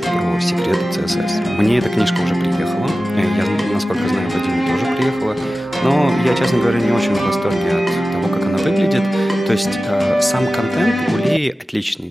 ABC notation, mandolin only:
X:1
M:4/4
L:1/16
Q:1/4=84
K:Fdor
V:1 name="Mandolin"
c z2 B c z2 c e z2 f z4 | c z2 B c z2 c e z2 f z4 | c z2 B c z2 c d z2 e z4 | =B z2 _B =B z2 B d z2 f z4 |]